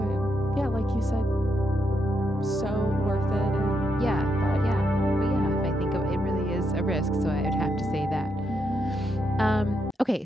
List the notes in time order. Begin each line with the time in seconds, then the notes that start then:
Already playing: C2 G2 G3 G4
0.67 D4
2.21 A4
7.45 C2 G2 D#3 C4 G5
8.52 F3
8.73 G5
9.55 G3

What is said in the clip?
And yeah, like you said, so worth it. And Yeah, but yeah, but yeah, if I think of it, really is a risk. So I would have to Mhm. say that. Mhm. Um. Okay.